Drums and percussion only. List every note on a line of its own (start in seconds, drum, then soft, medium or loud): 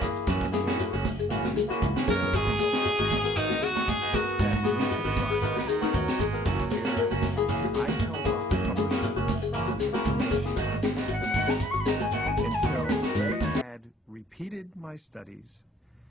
0.01 kick medium
0.01 closed hi-hat soft
0.01 low conga medium
0.01 shekere medium
0.16 shekere soft
0.27 kick loud
0.27 snare soft
0.27 closed hi-hat medium
0.27 shekere loud
0.41 kick medium
0.41 shekere soft
0.53 snare soft
0.53 closed hi-hat medium
0.53 high conga loud
0.53 shekere medium
0.68 snare medium
0.68 shekere soft
0.79 closed hi-hat medium
0.79 shekere medium
0.94 shekere soft
1.05 kick medium
1.05 open hi-hat medium
1.05 high conga loud
1.05 low conga medium
1.05 shekere medium
1.19 closed hi-hat soft
1.19 shekere soft
1.30 closed hi-hat medium
1.30 high conga medium
1.30 shekere medium
1.45 snare soft
1.45 high conga medium
1.45 shekere soft
1.56 closed hi-hat medium
1.56 high conga medium
1.56 shekere medium
1.70 closed hi-hat soft
1.70 shekere soft
1.82 kick medium
1.82 closed hi-hat medium
1.82 low conga medium
1.82 shekere medium
1.96 snare medium
1.96 closed hi-hat soft
1.96 low conga medium
1.96 shekere soft
2.08 kick medium
2.08 snare soft
2.08 closed hi-hat medium
2.08 low conga loud
2.08 shekere medium
2.22 low conga medium
2.22 shekere soft
2.33 kick loud
2.33 closed hi-hat medium
2.33 shekere medium
2.47 kick medium
2.47 closed hi-hat soft
2.47 high conga medium
2.47 shekere soft
2.59 closed hi-hat medium
2.59 high conga loud
2.59 shekere medium
2.73 snare medium
2.73 closed hi-hat soft
2.73 shekere soft
2.84 closed hi-hat medium
2.84 shekere medium
2.98 closed hi-hat soft
2.98 high conga medium
2.98 shekere soft
3.10 kick medium
3.10 snare soft
3.10 open hi-hat medium
3.10 high conga medium
3.10 low conga medium
3.10 shekere medium
3.24 closed hi-hat soft
3.24 shekere soft
3.36 closed hi-hat medium
3.36 shekere loud
3.50 snare soft
3.50 high conga medium
3.50 shekere soft
3.62 snare soft
3.62 closed hi-hat soft
3.62 shekere medium
3.76 snare soft
3.76 closed hi-hat soft
3.76 high conga loud
3.76 shekere soft
3.88 kick medium
3.88 closed hi-hat medium
3.88 high conga medium
3.88 shekere medium
4.02 closed hi-hat soft
4.02 shekere soft
4.14 kick medium
4.14 closed hi-hat medium
4.14 high conga medium
4.14 low conga medium
4.14 shekere medium
4.28 shekere soft
4.39 kick loud
4.39 closed hi-hat medium
4.39 shekere medium
4.53 kick medium
4.53 high conga medium
4.53 shekere soft
4.65 closed hi-hat medium
4.65 high conga loud
4.65 shekere medium
4.80 snare medium
4.80 shekere soft
4.91 closed hi-hat medium
4.91 shekere medium
5.05 shekere soft
5.16 kick medium
5.16 snare soft
5.16 open hi-hat medium
5.16 high conga medium
5.16 low conga medium
5.16 shekere medium
5.30 closed hi-hat soft
5.30 shekere soft
5.42 closed hi-hat medium
5.42 low conga medium
5.42 shekere medium
5.56 snare soft
5.56 high conga medium
5.56 shekere soft
5.68 closed hi-hat medium
5.68 shekere medium
5.82 snare soft
5.82 closed hi-hat soft
5.82 high conga loud
5.82 shekere soft
5.94 kick medium
5.94 closed hi-hat medium
5.94 high conga medium
5.94 shekere medium
6.08 snare medium
6.08 closed hi-hat soft
6.08 shekere soft
6.20 kick medium
6.20 closed hi-hat medium
6.20 high conga medium
6.20 low conga medium
6.20 shekere medium
6.34 shekere soft
6.45 kick loud
6.45 closed hi-hat medium
6.45 shekere medium
6.59 kick medium
6.59 closed hi-hat soft
6.59 shekere soft
6.70 snare soft
6.70 closed hi-hat medium
6.70 high conga loud
6.70 shekere medium
6.84 snare medium
6.84 closed hi-hat soft
6.84 shekere soft
6.96 closed hi-hat medium
6.96 shekere medium
7.10 closed hi-hat soft
7.10 high conga medium
7.10 shekere soft
7.22 kick medium
7.22 snare soft
7.22 open hi-hat medium
7.22 high conga medium
7.22 low conga medium
7.22 shekere medium
7.36 closed hi-hat soft
7.36 shekere soft
7.48 closed hi-hat medium
7.48 low conga medium
7.48 shekere loud
7.62 high conga medium
7.62 shekere soft
7.74 snare soft
7.74 closed hi-hat medium
7.74 shekere medium
7.88 snare soft
7.88 closed hi-hat soft
7.88 high conga loud
7.88 shekere soft
7.99 kick medium
7.99 closed hi-hat medium
7.99 high conga medium
7.99 shekere loud
8.13 closed hi-hat soft
8.13 shekere soft
8.25 kick medium
8.25 closed hi-hat medium
8.25 high conga medium
8.25 low conga medium
8.25 shekere medium
8.39 shekere soft
8.51 kick loud
8.51 closed hi-hat medium
8.51 shekere medium
8.65 kick medium
8.65 high conga medium
8.65 shekere soft
8.77 closed hi-hat medium
8.77 high conga loud
8.77 shekere medium
8.90 snare medium
8.90 shekere soft
9.02 closed hi-hat medium
9.02 shekere loud
9.17 high conga medium
9.17 shekere soft
9.28 kick medium
9.28 open hi-hat medium
9.28 high conga loud
9.28 low conga medium
9.28 shekere medium
9.42 closed hi-hat soft
9.42 shekere soft
9.53 closed hi-hat medium
9.53 shekere medium
9.68 high conga medium
9.68 shekere soft
9.80 snare soft
9.80 closed hi-hat soft
9.80 shekere medium
9.93 snare soft
9.93 closed hi-hat soft
9.93 high conga loud
9.93 shekere soft
10.05 kick medium
10.05 closed hi-hat medium
10.05 high conga medium
10.05 shekere medium
10.19 snare medium
10.19 closed hi-hat soft
10.19 shekere soft
10.31 kick medium
10.31 closed hi-hat medium
10.31 low conga medium
10.31 shekere medium
10.45 snare soft
10.45 shekere soft
10.57 kick loud
10.57 closed hi-hat medium
10.57 shekere medium
10.71 high conga medium
10.71 shekere soft
10.82 snare medium
10.82 closed hi-hat medium
10.82 high conga medium
10.82 shekere medium
10.96 snare medium
10.96 closed hi-hat soft
10.96 shekere soft
11.08 closed hi-hat medium
11.08 shekere medium
11.22 snare soft
11.22 high conga medium
11.22 shekere soft
11.34 kick medium
11.34 open hi-hat medium
11.34 high conga medium
11.34 low conga medium
11.34 shekere medium
11.48 snare medium
11.48 shekere soft
11.60 kick medium
11.60 closed hi-hat medium
11.60 low conga medium
11.60 shekere medium
11.74 shekere soft
11.86 snare medium
11.86 closed hi-hat soft
11.86 shekere medium
11.99 closed hi-hat medium
11.99 high conga loud
11.99 shekere soft
12.11 closed hi-hat medium
12.11 high conga medium
12.11 shekere medium
12.25 shekere soft
12.37 kick medium
12.37 closed hi-hat medium
12.37 high conga medium
12.37 low conga medium
12.37 shekere medium
12.51 closed hi-hat medium
12.51 shekere soft
12.63 kick loud
12.63 snare soft
12.63 closed hi-hat medium
12.63 shekere medium
12.78 high conga medium
12.78 shekere soft
12.89 snare medium
12.89 closed hi-hat medium
12.89 high conga loud
12.89 shekere medium
13.03 snare medium
13.03 shekere soft
13.14 closed hi-hat medium
13.14 shekere medium
13.30 high conga medium
13.30 shekere soft
13.40 kick medium
13.40 open hi-hat medium
13.40 high conga medium
13.40 low conga medium
13.40 shekere medium
13.54 snare medium
13.54 closed hi-hat medium
13.54 shekere soft